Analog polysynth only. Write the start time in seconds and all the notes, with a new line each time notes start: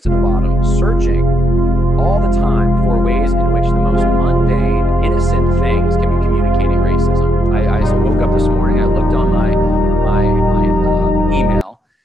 0.05 C3 G#3 F4
3.92 C3 G#3 F4
7.79 A#2 G3 D#4